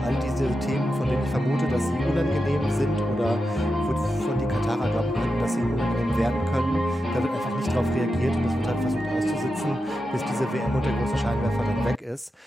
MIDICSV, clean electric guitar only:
0, 0, Header, 1, 2, 480
1, 0, Start_track
1, 0, Tempo, 630716
1, 77, Time_signature, 4, 2, 24, 8
1, 9099, End_track
2, 0, Start_track
2, 0, Title_t, "Clean electric guitar"
2, 0, Program_c, 0, 27
2, 0, Note_on_c, 0, 51, 41
2, 0, Note_on_c, 0, 56, 45
2, 72, Note_on_c, 0, 49, 85
2, 78, Note_off_c, 0, 56, 0
2, 79, Note_off_c, 0, 51, 0
2, 82, Note_on_c, 0, 53, 78
2, 88, Note_on_c, 0, 56, 83
2, 94, Note_on_c, 0, 60, 92
2, 305, Note_off_c, 0, 49, 0
2, 313, Note_off_c, 0, 53, 0
2, 314, Note_on_c, 0, 49, 62
2, 322, Note_off_c, 0, 56, 0
2, 322, Note_on_c, 0, 53, 64
2, 326, Note_off_c, 0, 60, 0
2, 334, Note_on_c, 0, 56, 58
2, 342, Note_on_c, 0, 60, 65
2, 544, Note_off_c, 0, 49, 0
2, 553, Note_on_c, 0, 49, 81
2, 554, Note_off_c, 0, 53, 0
2, 560, Note_off_c, 0, 56, 0
2, 563, Note_on_c, 0, 53, 67
2, 565, Note_off_c, 0, 60, 0
2, 569, Note_on_c, 0, 56, 84
2, 574, Note_on_c, 0, 60, 71
2, 657, Note_off_c, 0, 60, 0
2, 666, Note_on_c, 0, 60, 48
2, 675, Note_off_c, 0, 49, 0
2, 675, Note_off_c, 0, 56, 0
2, 680, Note_off_c, 0, 53, 0
2, 684, Note_on_c, 0, 56, 41
2, 695, Note_on_c, 0, 53, 39
2, 786, Note_on_c, 0, 49, 58
2, 788, Note_off_c, 0, 53, 0
2, 791, Note_off_c, 0, 60, 0
2, 797, Note_on_c, 0, 53, 61
2, 801, Note_off_c, 0, 56, 0
2, 809, Note_on_c, 0, 56, 66
2, 816, Note_on_c, 0, 60, 71
2, 1142, Note_off_c, 0, 60, 0
2, 1151, Note_off_c, 0, 49, 0
2, 1151, Note_on_c, 0, 60, 53
2, 1157, Note_off_c, 0, 53, 0
2, 1158, Note_off_c, 0, 56, 0
2, 1167, Note_on_c, 0, 56, 41
2, 1181, Note_on_c, 0, 53, 36
2, 1267, Note_on_c, 0, 49, 50
2, 1272, Note_off_c, 0, 53, 0
2, 1274, Note_off_c, 0, 60, 0
2, 1279, Note_off_c, 0, 56, 0
2, 1281, Note_on_c, 0, 53, 61
2, 1288, Note_on_c, 0, 56, 61
2, 1299, Note_on_c, 0, 60, 65
2, 1502, Note_off_c, 0, 49, 0
2, 1510, Note_off_c, 0, 53, 0
2, 1511, Note_on_c, 0, 49, 75
2, 1519, Note_off_c, 0, 56, 0
2, 1520, Note_on_c, 0, 53, 73
2, 1528, Note_off_c, 0, 60, 0
2, 1528, Note_on_c, 0, 56, 86
2, 1735, Note_off_c, 0, 49, 0
2, 1744, Note_on_c, 0, 49, 66
2, 1747, Note_off_c, 0, 53, 0
2, 1755, Note_off_c, 0, 56, 0
2, 1756, Note_on_c, 0, 53, 69
2, 1764, Note_on_c, 0, 56, 62
2, 1774, Note_on_c, 0, 60, 62
2, 1854, Note_off_c, 0, 60, 0
2, 1863, Note_on_c, 0, 60, 46
2, 1871, Note_off_c, 0, 49, 0
2, 1872, Note_off_c, 0, 56, 0
2, 1876, Note_off_c, 0, 53, 0
2, 1881, Note_on_c, 0, 56, 44
2, 1892, Note_on_c, 0, 53, 43
2, 1978, Note_off_c, 0, 56, 0
2, 1987, Note_on_c, 0, 56, 82
2, 1989, Note_off_c, 0, 53, 0
2, 1990, Note_off_c, 0, 60, 0
2, 1992, Note_on_c, 0, 63, 82
2, 2002, Note_on_c, 0, 65, 86
2, 2005, Note_on_c, 0, 72, 89
2, 2215, Note_off_c, 0, 56, 0
2, 2224, Note_on_c, 0, 56, 52
2, 2226, Note_off_c, 0, 63, 0
2, 2235, Note_on_c, 0, 63, 52
2, 2236, Note_off_c, 0, 65, 0
2, 2241, Note_off_c, 0, 72, 0
2, 2245, Note_on_c, 0, 65, 64
2, 2255, Note_on_c, 0, 72, 55
2, 2457, Note_off_c, 0, 56, 0
2, 2466, Note_on_c, 0, 56, 64
2, 2467, Note_off_c, 0, 63, 0
2, 2474, Note_off_c, 0, 65, 0
2, 2476, Note_on_c, 0, 63, 71
2, 2480, Note_off_c, 0, 72, 0
2, 2483, Note_on_c, 0, 65, 69
2, 2489, Note_on_c, 0, 72, 71
2, 2581, Note_off_c, 0, 72, 0
2, 2590, Note_on_c, 0, 72, 57
2, 2592, Note_off_c, 0, 56, 0
2, 2596, Note_off_c, 0, 63, 0
2, 2596, Note_off_c, 0, 65, 0
2, 2605, Note_on_c, 0, 65, 47
2, 2620, Note_on_c, 0, 63, 47
2, 2703, Note_on_c, 0, 56, 67
2, 2707, Note_off_c, 0, 63, 0
2, 2714, Note_off_c, 0, 65, 0
2, 2714, Note_off_c, 0, 72, 0
2, 2717, Note_on_c, 0, 63, 62
2, 2723, Note_on_c, 0, 65, 67
2, 2732, Note_on_c, 0, 72, 79
2, 2819, Note_off_c, 0, 72, 0
2, 2828, Note_on_c, 0, 72, 54
2, 2830, Note_off_c, 0, 56, 0
2, 2834, Note_off_c, 0, 65, 0
2, 2837, Note_off_c, 0, 63, 0
2, 2843, Note_on_c, 0, 65, 47
2, 2856, Note_on_c, 0, 63, 50
2, 3057, Note_off_c, 0, 72, 0
2, 3066, Note_on_c, 0, 72, 56
2, 3072, Note_off_c, 0, 65, 0
2, 3081, Note_on_c, 0, 65, 49
2, 3086, Note_off_c, 0, 63, 0
2, 3096, Note_on_c, 0, 63, 45
2, 3187, Note_on_c, 0, 56, 62
2, 3191, Note_off_c, 0, 63, 0
2, 3191, Note_off_c, 0, 72, 0
2, 3197, Note_off_c, 0, 65, 0
2, 3200, Note_on_c, 0, 63, 56
2, 3206, Note_on_c, 0, 65, 71
2, 3216, Note_on_c, 0, 72, 68
2, 3419, Note_off_c, 0, 56, 0
2, 3428, Note_off_c, 0, 63, 0
2, 3428, Note_on_c, 0, 56, 77
2, 3434, Note_off_c, 0, 65, 0
2, 3437, Note_on_c, 0, 63, 88
2, 3439, Note_off_c, 0, 72, 0
2, 3444, Note_on_c, 0, 65, 84
2, 3448, Note_on_c, 0, 72, 79
2, 3655, Note_off_c, 0, 56, 0
2, 3665, Note_on_c, 0, 56, 71
2, 3668, Note_off_c, 0, 63, 0
2, 3677, Note_off_c, 0, 65, 0
2, 3677, Note_on_c, 0, 63, 71
2, 3683, Note_off_c, 0, 72, 0
2, 3686, Note_on_c, 0, 65, 74
2, 3694, Note_on_c, 0, 72, 80
2, 3777, Note_off_c, 0, 72, 0
2, 3786, Note_on_c, 0, 72, 55
2, 3791, Note_off_c, 0, 56, 0
2, 3795, Note_off_c, 0, 65, 0
2, 3797, Note_off_c, 0, 63, 0
2, 3804, Note_on_c, 0, 65, 54
2, 3817, Note_on_c, 0, 63, 43
2, 3912, Note_off_c, 0, 72, 0
2, 3913, Note_on_c, 0, 46, 75
2, 3919, Note_on_c, 0, 53, 74
2, 3920, Note_off_c, 0, 65, 0
2, 3921, Note_off_c, 0, 63, 0
2, 3924, Note_on_c, 0, 56, 81
2, 3926, Note_on_c, 0, 61, 78
2, 3931, Note_on_c, 0, 68, 84
2, 3934, Note_on_c, 0, 72, 80
2, 4381, Note_off_c, 0, 46, 0
2, 4390, Note_on_c, 0, 46, 67
2, 4395, Note_off_c, 0, 53, 0
2, 4397, Note_off_c, 0, 61, 0
2, 4398, Note_off_c, 0, 56, 0
2, 4398, Note_on_c, 0, 53, 71
2, 4401, Note_on_c, 0, 56, 76
2, 4406, Note_off_c, 0, 68, 0
2, 4406, Note_on_c, 0, 61, 74
2, 4407, Note_off_c, 0, 72, 0
2, 4409, Note_on_c, 0, 68, 72
2, 4410, Note_on_c, 0, 72, 69
2, 4494, Note_off_c, 0, 72, 0
2, 4504, Note_on_c, 0, 72, 51
2, 4509, Note_off_c, 0, 68, 0
2, 4513, Note_off_c, 0, 46, 0
2, 4517, Note_off_c, 0, 53, 0
2, 4517, Note_off_c, 0, 61, 0
2, 4518, Note_on_c, 0, 68, 43
2, 4519, Note_off_c, 0, 56, 0
2, 4526, Note_on_c, 0, 61, 40
2, 4533, Note_on_c, 0, 56, 37
2, 4615, Note_off_c, 0, 56, 0
2, 4624, Note_on_c, 0, 56, 64
2, 4625, Note_off_c, 0, 61, 0
2, 4630, Note_off_c, 0, 72, 0
2, 4634, Note_off_c, 0, 68, 0
2, 4634, Note_on_c, 0, 61, 56
2, 4643, Note_on_c, 0, 68, 62
2, 4653, Note_on_c, 0, 72, 63
2, 4974, Note_off_c, 0, 72, 0
2, 4983, Note_on_c, 0, 72, 48
2, 4985, Note_off_c, 0, 68, 0
2, 4990, Note_off_c, 0, 56, 0
2, 4994, Note_on_c, 0, 68, 48
2, 4995, Note_off_c, 0, 61, 0
2, 5004, Note_on_c, 0, 61, 39
2, 5012, Note_on_c, 0, 56, 38
2, 5095, Note_off_c, 0, 56, 0
2, 5104, Note_on_c, 0, 56, 53
2, 5110, Note_off_c, 0, 72, 0
2, 5115, Note_off_c, 0, 68, 0
2, 5121, Note_off_c, 0, 61, 0
2, 5125, Note_on_c, 0, 68, 57
2, 5134, Note_on_c, 0, 72, 57
2, 5347, Note_off_c, 0, 56, 0
2, 5349, Note_on_c, 0, 46, 77
2, 5352, Note_on_c, 0, 53, 78
2, 5356, Note_off_c, 0, 68, 0
2, 5356, Note_on_c, 0, 56, 75
2, 5360, Note_off_c, 0, 72, 0
2, 5363, Note_on_c, 0, 61, 83
2, 5365, Note_on_c, 0, 68, 73
2, 5369, Note_on_c, 0, 72, 81
2, 5452, Note_off_c, 0, 72, 0
2, 5461, Note_on_c, 0, 72, 51
2, 5463, Note_off_c, 0, 68, 0
2, 5472, Note_on_c, 0, 68, 42
2, 5473, Note_off_c, 0, 46, 0
2, 5475, Note_off_c, 0, 53, 0
2, 5475, Note_off_c, 0, 61, 0
2, 5477, Note_off_c, 0, 56, 0
2, 5484, Note_on_c, 0, 61, 40
2, 5492, Note_on_c, 0, 56, 39
2, 5577, Note_off_c, 0, 56, 0
2, 5586, Note_on_c, 0, 56, 56
2, 5589, Note_off_c, 0, 72, 0
2, 5590, Note_off_c, 0, 61, 0
2, 5595, Note_off_c, 0, 68, 0
2, 5599, Note_on_c, 0, 61, 60
2, 5607, Note_on_c, 0, 68, 67
2, 5617, Note_on_c, 0, 72, 69
2, 5689, Note_off_c, 0, 72, 0
2, 5699, Note_on_c, 0, 72, 48
2, 5700, Note_off_c, 0, 68, 0
2, 5709, Note_on_c, 0, 68, 42
2, 5711, Note_off_c, 0, 56, 0
2, 5712, Note_off_c, 0, 61, 0
2, 5721, Note_on_c, 0, 61, 43
2, 5728, Note_on_c, 0, 56, 43
2, 5820, Note_off_c, 0, 56, 0
2, 5820, Note_on_c, 0, 53, 84
2, 5828, Note_off_c, 0, 72, 0
2, 5829, Note_on_c, 0, 56, 80
2, 5833, Note_off_c, 0, 68, 0
2, 5834, Note_off_c, 0, 61, 0
2, 5837, Note_on_c, 0, 63, 85
2, 5841, Note_on_c, 0, 67, 82
2, 6291, Note_off_c, 0, 53, 0
2, 6300, Note_on_c, 0, 53, 73
2, 6304, Note_off_c, 0, 56, 0
2, 6307, Note_on_c, 0, 56, 74
2, 6308, Note_off_c, 0, 63, 0
2, 6312, Note_off_c, 0, 67, 0
2, 6317, Note_on_c, 0, 63, 78
2, 6321, Note_on_c, 0, 67, 69
2, 6415, Note_off_c, 0, 67, 0
2, 6424, Note_on_c, 0, 67, 49
2, 6429, Note_off_c, 0, 53, 0
2, 6431, Note_off_c, 0, 63, 0
2, 6432, Note_off_c, 0, 56, 0
2, 6440, Note_on_c, 0, 63, 47
2, 6452, Note_on_c, 0, 56, 39
2, 6547, Note_on_c, 0, 53, 54
2, 6549, Note_off_c, 0, 56, 0
2, 6551, Note_off_c, 0, 67, 0
2, 6558, Note_on_c, 0, 56, 58
2, 6559, Note_off_c, 0, 63, 0
2, 6568, Note_on_c, 0, 63, 71
2, 6576, Note_on_c, 0, 67, 61
2, 6896, Note_off_c, 0, 67, 0
2, 6906, Note_on_c, 0, 67, 46
2, 6912, Note_off_c, 0, 53, 0
2, 6913, Note_off_c, 0, 63, 0
2, 6918, Note_off_c, 0, 56, 0
2, 6922, Note_on_c, 0, 63, 42
2, 6933, Note_on_c, 0, 56, 38
2, 7027, Note_off_c, 0, 56, 0
2, 7027, Note_on_c, 0, 53, 52
2, 7031, Note_off_c, 0, 67, 0
2, 7036, Note_on_c, 0, 56, 57
2, 7040, Note_off_c, 0, 63, 0
2, 7047, Note_on_c, 0, 63, 63
2, 7057, Note_on_c, 0, 67, 63
2, 7261, Note_off_c, 0, 53, 0
2, 7267, Note_off_c, 0, 56, 0
2, 7271, Note_on_c, 0, 53, 72
2, 7276, Note_off_c, 0, 63, 0
2, 7277, Note_on_c, 0, 56, 73
2, 7280, Note_off_c, 0, 67, 0
2, 7285, Note_on_c, 0, 63, 72
2, 7290, Note_on_c, 0, 67, 86
2, 7380, Note_off_c, 0, 67, 0
2, 7389, Note_on_c, 0, 67, 52
2, 7394, Note_off_c, 0, 53, 0
2, 7396, Note_off_c, 0, 63, 0
2, 7397, Note_off_c, 0, 56, 0
2, 7406, Note_on_c, 0, 63, 52
2, 7416, Note_on_c, 0, 56, 44
2, 7499, Note_off_c, 0, 56, 0
2, 7508, Note_on_c, 0, 56, 79
2, 7513, Note_off_c, 0, 67, 0
2, 7515, Note_off_c, 0, 63, 0
2, 7518, Note_on_c, 0, 61, 71
2, 7527, Note_on_c, 0, 68, 72
2, 7535, Note_on_c, 0, 70, 83
2, 7622, Note_off_c, 0, 70, 0
2, 7631, Note_on_c, 0, 70, 52
2, 7632, Note_off_c, 0, 56, 0
2, 7635, Note_off_c, 0, 68, 0
2, 7637, Note_off_c, 0, 61, 0
2, 7644, Note_on_c, 0, 68, 46
2, 7650, Note_on_c, 0, 61, 44
2, 7659, Note_on_c, 0, 56, 43
2, 7747, Note_on_c, 0, 49, 69
2, 7752, Note_off_c, 0, 56, 0
2, 7754, Note_off_c, 0, 70, 0
2, 7754, Note_on_c, 0, 52, 86
2, 7755, Note_off_c, 0, 61, 0
2, 7758, Note_off_c, 0, 68, 0
2, 7761, Note_on_c, 0, 56, 84
2, 7764, Note_on_c, 0, 61, 86
2, 7767, Note_on_c, 0, 68, 87
2, 7770, Note_on_c, 0, 70, 92
2, 8218, Note_off_c, 0, 49, 0
2, 8224, Note_off_c, 0, 52, 0
2, 8227, Note_on_c, 0, 49, 68
2, 8234, Note_on_c, 0, 52, 72
2, 8235, Note_off_c, 0, 56, 0
2, 8238, Note_on_c, 0, 56, 69
2, 8239, Note_off_c, 0, 61, 0
2, 8240, Note_off_c, 0, 68, 0
2, 8242, Note_on_c, 0, 61, 77
2, 8243, Note_on_c, 0, 68, 80
2, 8246, Note_off_c, 0, 70, 0
2, 8249, Note_on_c, 0, 70, 74
2, 8338, Note_off_c, 0, 70, 0
2, 8347, Note_on_c, 0, 70, 47
2, 8352, Note_off_c, 0, 49, 0
2, 8352, Note_off_c, 0, 68, 0
2, 8355, Note_off_c, 0, 52, 0
2, 8357, Note_off_c, 0, 56, 0
2, 8359, Note_off_c, 0, 61, 0
2, 8361, Note_on_c, 0, 68, 41
2, 8368, Note_on_c, 0, 61, 38
2, 8375, Note_on_c, 0, 56, 37
2, 8459, Note_off_c, 0, 56, 0
2, 8468, Note_on_c, 0, 56, 60
2, 8472, Note_off_c, 0, 61, 0
2, 8472, Note_off_c, 0, 70, 0
2, 8479, Note_off_c, 0, 68, 0
2, 8481, Note_on_c, 0, 61, 55
2, 8487, Note_on_c, 0, 68, 67
2, 8495, Note_on_c, 0, 70, 69
2, 8818, Note_off_c, 0, 70, 0
2, 8827, Note_on_c, 0, 70, 53
2, 8830, Note_off_c, 0, 68, 0
2, 8833, Note_off_c, 0, 56, 0
2, 8839, Note_off_c, 0, 61, 0
2, 8839, Note_on_c, 0, 68, 49
2, 8848, Note_on_c, 0, 61, 50
2, 8857, Note_on_c, 0, 56, 38
2, 8940, Note_off_c, 0, 56, 0
2, 8949, Note_on_c, 0, 56, 57
2, 8951, Note_off_c, 0, 61, 0
2, 8952, Note_off_c, 0, 70, 0
2, 8958, Note_off_c, 0, 68, 0
2, 8960, Note_on_c, 0, 61, 61
2, 8972, Note_on_c, 0, 68, 65
2, 8979, Note_on_c, 0, 70, 61
2, 9099, Note_off_c, 0, 56, 0
2, 9099, Note_off_c, 0, 61, 0
2, 9099, Note_off_c, 0, 68, 0
2, 9099, Note_off_c, 0, 70, 0
2, 9099, End_track
0, 0, End_of_file